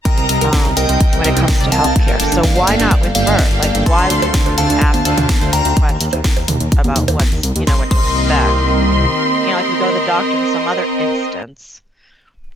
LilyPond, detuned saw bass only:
\new Staff \with { instrumentName = "Detuned saw bass" } { \clef bass \time 4/4 \key c \dorian \tempo 4 = 126 r16 c,16 c,16 c,16 r16 c,16 c,16 c,16 r16 c,16 c,16 c,16 r16 c,16 c,16 c,16 | r16 g,,16 g,,16 g,,16 r16 g,,16 g,,16 g,,16 r16 g,,16 g,,16 g,,16 r16 g,,16 g,,16 g,,16 | r16 d,16 d,16 d,16 r16 d,16 d,16 d,16 r16 d,16 d,16 d,16 r16 d,16 d,16 d,16 | r16 ees,16 ees,16 ees,16 r16 ees,16 ees,16 ees,16 r16 ees,16 ees,16 ees,16 r16 ees,16 c,16 ees,16 |
c,16 r16 c,2~ c,8 r4 | r1 | }